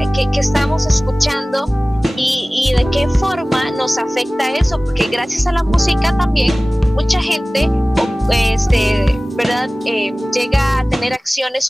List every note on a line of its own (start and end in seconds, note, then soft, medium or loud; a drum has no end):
0.00 0.89 G1 loud
0.00 2.71 G3 medium
0.00 2.72 B3 medium
0.00 2.74 D4 medium
0.00 0.39 G4 loud
0.00 2.77 B4 medium
0.00 2.76 F#5 medium
0.04 shaker soft
0.17 shaker soft
0.41 1.26 A4 medium
0.41 shaker medium
0.55 snare medium
0.55 closed hi-hat medium
0.55 shaker medium
0.79 shaker soft
0.90 1.26 G1 medium
0.90 kick medium
0.90 shaker soft
1.29 1.64 A4 medium
1.29 closed hi-hat medium
1.29 shaker soft
1.53 shaker soft
1.66 2.02 A1 medium
1.66 2.01 G4 medium
1.66 shaker soft
2.03 snare loud
2.03 closed hi-hat medium
2.03 shaker medium
2.27 shaker soft
2.39 shaker soft
2.65 2.78 F#1 medium
2.73 5.69 B3 medium
2.73 5.68 F#4 medium
2.73 closed hi-hat medium
2.73 shaker medium
2.78 3.13 E1 loud
2.78 5.71 D4 medium
2.78 3.35 B4 medium
2.78 kick loud
2.83 5.72 E4 medium
2.83 5.74 G4 medium
3.01 shaker soft
3.13 kick medium
3.13 shaker soft
3.40 4.23 A4 medium
3.51 snare loud
3.51 closed hi-hat medium
3.51 shaker medium
3.75 shaker soft
3.88 shaker soft
4.25 4.60 A4 medium
4.25 closed hi-hat soft
4.25 shaker medium
4.49 shaker soft
4.61 4.97 F#1 medium
4.61 4.97 B4 medium
4.61 kick medium
4.61 shaker soft
4.86 shaker soft
4.99 snare loud
4.99 closed hi-hat medium
4.99 shaker medium
5.23 shaker soft
5.35 5.72 G1 medium
5.35 shaker soft
5.67 7.52 G3 medium
5.67 7.53 A3 medium
5.73 6.81 A1 loud
5.73 7.55 C#4 medium
5.73 7.56 E4 medium
5.73 6.32 G4 medium
5.73 kick loud
5.73 closed hi-hat medium
5.73 shaker medium
5.79 7.58 A4 medium
5.97 shaker soft
6.10 shaker soft
6.37 7.19 A4 medium
6.48 snare loud
6.48 closed hi-hat medium
6.48 shaker medium
6.72 shaker soft
6.83 7.19 A1 medium
6.83 kick medium
6.83 shaker soft
7.21 7.57 A4 medium
7.21 closed hi-hat medium
7.21 shaker medium
7.45 shaker soft
7.56 8.69 G3 medium
7.56 8.68 A3 soft
7.56 8.70 C#4 soft
7.56 shaker soft
7.61 7.94 B1 medium
7.61 8.71 E4 soft
7.61 8.67 G4 medium
7.61 8.72 A4 soft
7.95 snare loud
7.95 closed hi-hat medium
7.95 shaker medium
8.19 8.33 A1 medium
8.19 shaker soft
8.32 8.68 F#1 medium
8.32 shaker soft
8.56 shaker soft
8.67 11.16 A3 medium
8.67 11.16 F#4 medium
8.67 kick loud
8.67 closed hi-hat medium
8.67 shaker medium
8.71 9.05 G1 loud
8.71 11.16 B3 medium
8.71 9.28 B4 medium
8.76 11.16 D4 medium
8.76 11.16 G4 medium
8.94 shaker soft
9.06 kick medium
9.06 tambourine soft
9.06 shaker soft
9.30 10.16 A4 medium
9.30 shaker soft
9.44 snare loud
9.44 closed hi-hat medium
9.44 shaker medium
9.68 shaker soft
9.81 tambourine medium
9.81 shaker soft
10.18 10.59 A4 medium
10.18 closed hi-hat medium
10.18 shaker medium
10.41 shaker soft
10.54 10.89 A1 medium
10.54 10.90 B4 medium
10.54 kick medium
10.54 tambourine soft
10.54 shaker medium
10.91 snare loud
10.91 closed hi-hat medium
10.91 shaker medium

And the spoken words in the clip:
¿qué, estamos escuchando y, de qué forma nos afecta eso? Porque gracias a la música también mucha gente este, ¿verdad? Eh, llega a tener acciones